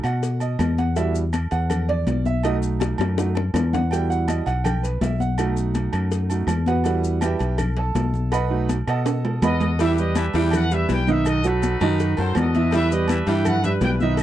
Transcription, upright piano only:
0.05 F#5
0.41 D#5
0.78 F#5
0.96 G3 E4 F#4 E5
1.52 F#5
1.89 D5
2.26 E5
2.44 A3 D#4 F#4 D#5
3.18 A3 D#4 F#4
3.73 F#5
3.91 G3 E4 F#4 G5
4.10 F#5
4.28 D#5
4.46 F#5
4.64 G5
4.83 B4
5.02 E5
5.20 F#5
5.38 A3 D#4 F#4
6.30 A3 D#4 F#4
6.67 F#4 B4 F#5
6.84 G3 E4 F#4
7.23 G4 B4 E5 G5
7.77 A4 A5
8.32 B4 D#5 F#5 B5
8.50 A3 D#4 F#4
8.88 A4 D#5 F#5 A5
9.43 B4 D#5 F#5 B5
9.80 E3 E4 E5
9.99 G3 G4 B4
10.35 E3 E4 E5
10.71 G3 G4 B4
11.08 D#3 D#4 D#5
11.44 F#3 F#4 A4
11.82 D#3 D#4 D#5
12.19 F#3 F#4 A4
12.55 E3 E4 E5
12.73 E3 E4 E5
12.91 G3 G4 B4
13.28 E3 E4 E5
13.64 G3 G4 B4
14.02 D#3 D#4 D#5

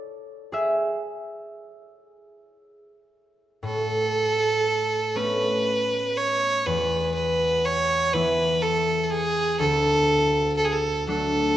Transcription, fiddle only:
3.65 A4
5.17 B4
6.17 C#5
6.66 B4
7.14 B4
7.65 C#5
8.13 B4
8.62 A4
9.03 A4
9.10 G#4
9.60 A4
10.57 A4
10.65 G#4
10.72 A4
11.09 A4

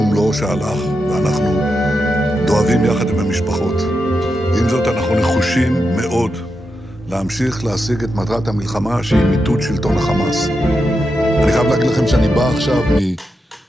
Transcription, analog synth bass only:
0.12 D3
0.49 D3
0.86 D3
1.23 D3
1.61 D3
1.99 D3
2.37 D3
2.74 D4
3.12 F2
3.49 F2
3.87 F2
4.24 F2
4.61 F2
5.00 F2
5.37 F2
5.74 F3
9.11 D3
9.49 D3
9.86 D3
10.23 D4
10.61 D3
10.98 D3
11.36 D3
11.74 D3
12.11 D3
12.49 D3
12.86 D3

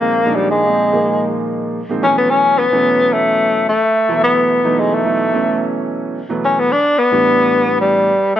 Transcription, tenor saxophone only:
Already playing: A#3
0.35 G3
0.51 G#3
2.03 C#4
2.18 B3
2.30 C#4
2.58 B3
3.13 A3
3.68 A3
4.24 B3
4.79 G#3
4.94 A3
6.45 C#4
6.59 B3
6.72 D4
6.98 B3
7.81 G3
8.36 A3

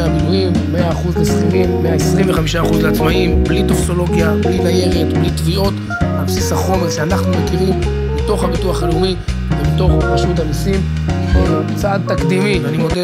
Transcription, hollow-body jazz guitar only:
0.07 G#3 D4 F4
0.80 D#3 F#3 C#4 F4
1.29 D#3 F#3 C#4 F4
2.01 D#3 F#3 C#4 F4
2.62 G#3 B3 F#4 A#4
3.70 D#3 F#3 C#4 F4
5.16 D#3 F#3 C#4 F4
6.01 D#3 F#3 C#4 F4
7.33 G#3 B3 F#4 A#4
8.42 G#3 B3 F#4 A#4
9.51 D#3 F#3 C#4 F4
10.24 D#3 F#3 C#4 F4
11.08 D#3 F#3 C#4 F4
11.44 D#3 F#3 C#4 F4
12.91 A#3

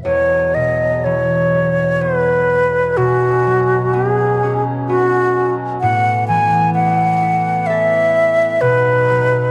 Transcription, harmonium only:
0.04 E2 B2 F#3
2.97 C#4
5.83 A2 E3 B3
8.60 B2 F#3 D#4

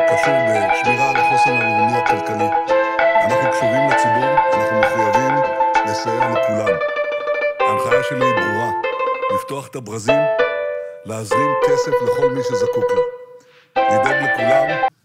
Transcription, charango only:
0.09 E4 B4 G#5
0.24 E4 G#4 B4 E5 G#5
0.54 E4 B4 E5 G#5
0.70 E4 B4 G#5
0.85 E4 G#4 B4 E5 G#5
1.16 E4 B4 E5 G#5
1.31 E4 B4 G#5
1.47 E4 G#4 B4 E5 G#5
1.78 E4 B4 E5 G#5
1.93 E4 B4 G#5
2.08 E4 G#4 B4 E5 G#5
2.39 E4 B4 E5 G#5
2.54 E4 B4 G#5
2.69 E4 A4 C5 E5 A5
3.00 E4 C5 E5 A5
3.15 E4 C5 A5
3.30 E4 A4 C5 E5 A5
3.61 E4 C5 E5 A5
3.76 E4 C5 A5
3.91 E4 A4 C5 E5 A5
4.22 E4 C5 E5 A5
4.37 E4 C5 A5
4.52 E4 A4 C5 E5 A5
4.83 E4 C5 E5 A5
4.98 E4 C5 A5
5.14 E4 A4 C5 E5 A5
5.43 E4 C5 E5 A5
5.60 E4 C5 A5
5.75 E4 A4 C5 E5 A5
6.06 E4 C5 E5 A5
6.20 E4 C5 A5
6.35 C5 E5
6.66 B4 D5
6.74 D5
6.81 D5
6.88 D5
6.96 D5
7.04 D5
7.12 D5
7.20 D5
7.27 D5
7.34 D5
7.41 D5
7.60 G4 C5
7.91 B4 D5
8.21 A4 C5
8.37 F4 A4
8.83 A4 C5
8.92 C5
8.99 C5
9.06 C5
9.14 C5
9.22 C5
9.29 C5
10.08 A4 E5
10.39 B4 D5
11.31 A4 C5
11.62 G4 B4
11.69 B4
11.76 B4
11.84 B4
11.92 B4
12.00 B4
12.07 B4
12.15 B4
12.22 B4
12.29 B4
12.36 B4
12.44 B4
12.52 B4
12.60 B4
12.66 B4
12.74 B4
12.81 B4
12.89 B4
12.96 B4
13.76 E4 G4 C5 E5 G5
14.06 E4 C5 E5 G5
14.22 E4 C5 G5
14.37 E4 G4 C5 E5 G5
14.67 E4 C5 E5 G5
14.83 E4 C5 G5

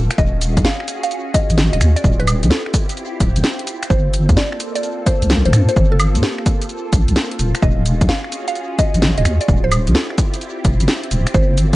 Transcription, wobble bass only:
0.18 D#1
0.57 D#2
1.50 G#1
1.73 D#1
1.81 D#2
2.04 D1
2.43 D2
3.20 D1
3.36 F1
3.90 G1
4.29 G2
5.22 C2
5.45 G1
5.53 G2
5.76 G1
6.15 G2
6.93 A#1
7.08 C2
7.39 D#1
7.63 D#1
8.01 D#2
8.94 G#1
9.17 D#1
9.25 D#2
9.48 D1
9.87 D2
10.65 F1
10.80 G1
11.11 D1
11.34 G1

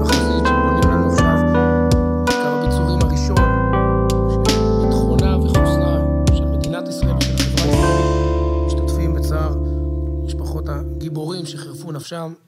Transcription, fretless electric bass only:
Already playing: D2
0.83 F2
1.20 E2
2.29 muted fretless electric bass stroke
2.66 D2
3.38 A1
5.20 D#2
5.56 D2
6.66 muted fretless electric bass stroke
7.02 C2
7.74 D2

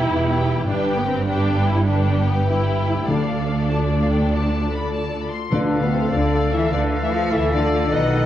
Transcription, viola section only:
Already playing: E4
0.67 D4
0.96 B3
1.06 C4
1.26 D4
1.66 E4
1.86 D4
2.26 B3
2.47 E4
3.08 D4
5.71 A3 A4
6.32 A3 A4
6.92 A3 A4
7.52 A3 A4
7.92 B3 A4
8.11 B3 A4

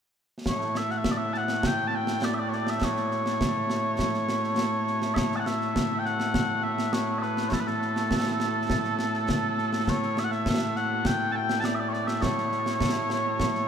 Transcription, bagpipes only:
0.48 A2 A3 C#5
0.77 E5
0.91 F#5
0.98 E5
1.11 D5
1.17 E5
1.33 A5
1.37 F#5
1.66 G5
1.87 A5
1.95 G5
2.24 D5
2.34 E5
2.39 D5
2.49 C#5
2.54 D5
2.70 E5
2.84 C#5
5.14 C#5 E5
5.36 F#5 A5
5.47 E5
5.99 G5
6.05 F#5
6.63 E5
6.93 C#5
7.18 B4 E5
7.49 A4 C#5
7.60 B4
7.67 A4
9.89 C#5
10.19 E5
10.24 F#5
10.31 E5
10.76 F#5
11.06 G5
11.32 G5 A5
11.60 A5
11.65 D5
11.75 E5
11.80 D5
11.88 C#5
11.93 D5
12.07 E5
12.22 C#5

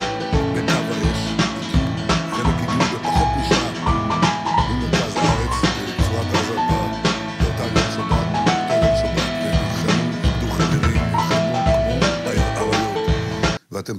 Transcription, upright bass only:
0.20 muted upright bass stroke
0.32 E1
0.91 muted upright bass stroke
1.03 A1
1.61 muted upright bass stroke
1.74 E1
2.32 muted upright bass stroke
2.45 E1
3.02 muted upright bass stroke
3.16 B1
3.73 muted upright bass stroke
3.87 E1
4.44 muted upright bass stroke
4.57 B1
5.15 muted upright bass stroke
5.28 B1
5.85 muted upright bass stroke
5.98 F#2
6.57 muted upright bass stroke
6.69 A1
7.27 muted upright bass stroke
7.40 E1
7.97 muted upright bass stroke
8.11 E1
8.69 muted upright bass stroke
8.82 B1
9.40 muted upright bass stroke
9.53 E1
10.11 muted upright bass stroke
10.24 B1
10.95 E2
11.53 muted upright bass stroke
11.66 B1
12.24 muted upright bass stroke
12.37 A1
12.95 muted upright bass stroke
13.08 E1

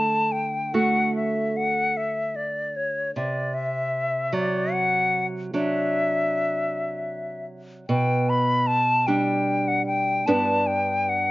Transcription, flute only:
Already playing: A5
0.32 G5
0.74 F#5
1.15 E5
1.57 F#5
1.97 E5
2.36 D5
2.76 C#5
3.15 D5
3.54 E5
4.34 D5
4.72 F#5
5.54 E5
7.89 G5
8.29 B5
8.67 A5
9.07 G5
9.68 F#5
9.86 G5
10.26 A5
10.67 G5
11.09 F#5

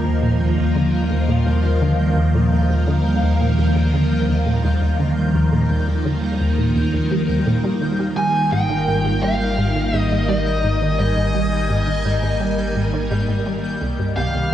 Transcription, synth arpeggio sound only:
0.05 D#2
0.22 A#2
0.40 D#2
0.57 D#2
0.75 D3
1.11 D#2
1.28 A#2
1.46 D#2
1.64 D#2
1.81 D3
2.16 D#2
2.34 A#2
2.52 D#2
2.70 D#2
2.87 D3
3.23 D#2
3.41 A#2
3.58 D#2
3.75 D#2
3.93 D3
4.29 D#2
4.46 A#2
4.64 D#2
4.81 D#2
4.99 D3
5.35 D#2
5.52 A#2
5.70 D#2
5.87 D#2
6.05 D3
6.41 D#2
6.58 A#2
6.76 D#2
6.93 D#2
7.11 G3
7.29 D#2
7.46 A#2
7.64 G3
7.81 D#3
7.99 G3
8.17 G3
8.52 G#2
8.70 D#3
8.87 G#2
9.05 G#2
9.23 G3
9.58 G#2
9.76 D#3
9.93 G#2
10.11 G#2
10.28 G3
10.64 G#2
10.82 D#3
10.99 G#2
11.17 G#2
11.34 G3
11.70 G#2
11.87 D#3
12.05 G#2
12.23 G#2
12.40 G3
12.76 G#2
12.93 D#3
13.11 G#2
13.29 G#2
13.46 G3
13.81 C2
13.99 G2
14.17 C2
14.34 C2

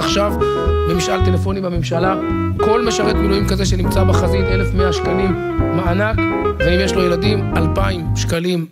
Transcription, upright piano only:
0.28 A#3 D#4 G#4 B4
0.55 F#3 B3 E4 B4
1.92 F#3 B3 E4 G#4
3.02 E3 A#3 D#4 F#4
3.84 G#3 C#4 F#4 A#4
4.11 F#3 B3 E4 G#4
5.04 F#3 B3 E4 G#4
5.59 D3 G3 C4 E4
6.30 G3 C4 F4 G#4
6.84 F3 A#3 D#4 G4
7.23 D#3 G#3 D4 F4
7.51 F3 A#3 D#4 G4

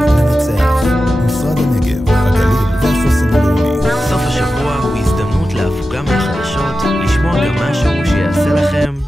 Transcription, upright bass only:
0.07 D2
0.58 D2
0.82 A1
1.07 G1
2.07 G1
3.07 D2
3.32 D2
3.82 A#1
4.06 B1
5.06 F#2
5.33 F#2
5.82 D#2
6.07 E2
7.07 B1
7.32 B1
7.82 E2
8.07 F#2

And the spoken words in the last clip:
ננצח. משרד הנגב, הגליל והחוסן הלאומי. סוף השבוע הוא הזדמנות להפוגה מהחדשות, לשמוע גם משהו שיעשה לכם